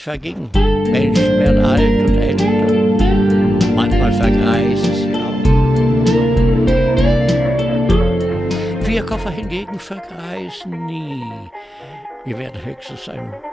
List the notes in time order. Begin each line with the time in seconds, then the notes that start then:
0.54 G1 G2 G3 A#3 F4 A4 A5, kick, closed hi-hat
0.85 A#3, closed hi-hat
0.99 A1
1.15 D4 C5, snare, closed hi-hat
1.45 G1 A#3, kick, closed hi-hat
1.77 D4 A#4, kick, closed hi-hat
2.07 G1 A#3, kick, closed hi-hat
2.37 D4 A4, snare, closed hi-hat
2.68 A4, closed hi-hat
2.99 G1 G2 G4 A4, kick, closed hi-hat
3.30 A#3, closed hi-hat
3.45 A1
3.61 D4, snare, closed hi-hat
3.68 F4
3.91 G1 A#3 F4, kick, closed hi-hat
4.21 D4 G4, kick, closed hi-hat
4.52 G1 A#3, closed hi-hat
4.83 D4, snare, closed hi-hat
5.14 A4, closed hi-hat
5.44 C2 C3 A#3 D4 E4 A4, kick, closed hi-hat
5.76 A#3, closed hi-hat
5.90 D2
6.06 E4 A#4, snare, closed hi-hat
6.36 C2 A#3, kick, closed hi-hat
6.51 A4
6.67 E4 C5, kick, closed hi-hat
6.97 C2 A#3 D5, kick, closed hi-hat
7.28 E4, snare, closed hi-hat
7.59 A4, closed hi-hat
7.89 F1 F3 C4 D#4 A4, kick, closed hi-hat
8.20 C4, closed hi-hat
8.34 G1
8.50 D#4, snare, closed hi-hat
8.81 F1 C4, kick, closed hi-hat
9.12 D#4, kick, closed hi-hat
9.43 F1 C4, kick, closed hi-hat
9.73 D#4, snare, closed hi-hat
10.03 A4, kick, closed hi-hat